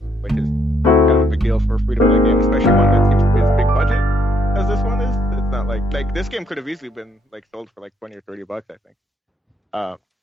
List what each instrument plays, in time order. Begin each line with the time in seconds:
Already playing: upright bass A1
0.29 upright bass D2
0.84 grand piano A3 C4 E4 F#4
1.41 upright bass G#1
2.00 grand piano A#3 C4 D#4 G#4
2.64 upright bass G1, grand piano G2 G3 B3 F4
3.34 grand piano A4
3.41 grand piano D5
3.49 grand piano F5
3.59 grand piano A5
3.69 grand piano D6
3.80 grand piano F6
3.91 grand piano A6